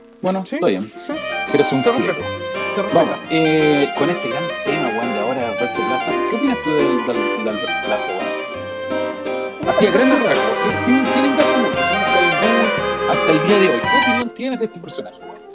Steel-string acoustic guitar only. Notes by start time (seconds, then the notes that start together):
1.47 G3 C4 D#4 G4
1.83 G3 C4 D#4 G4
2.54 G3 C4 D#4 G4
2.90 G3 C4 D#4 G4
3.59 G#3 C4 F4 G4
3.96 G#3 C4 F4 G4
4.66 G#3 C4 F4 G4
5.01 G#3 C4 F4 G4
5.75 B3 D4 F4 G4
6.07 B3 D4 F4 G4
6.79 B3 D4 F4 G4
7.13 B3 D4 F4 G4
7.83 G3 C4 D#4 G4
8.20 G3 C4 D#4 G4
8.90 G3 C4 D#4 G4
9.25 G3 C4 D#4 G4
9.98 G3 C4 D#4 G4
10.35 G3 C4 D#4 G4
11.05 G3 C4 D#4 G4
11.39 G3 C4 D#4 G4
12.07 G#3 C4 F4 G4
12.42 G#3 C4 F4 G4
13.12 G#3 C4 F4 G4
13.48 G#3 C4 F4 G4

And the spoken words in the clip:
Bueno, Sí. está bien. Sí, Que eres un Se fleto. se. Vamos, eh, con este gran tema, weón, de ahora de Alberto Plaza, ¿qué opinas tú del- del Alberto Plaza, weón? Así a grandes rasgos, sin, sin, sin indagar mucho, sin buscar en Google, hasta el día de hoy. ¿Qué opinión tienes de este personaje?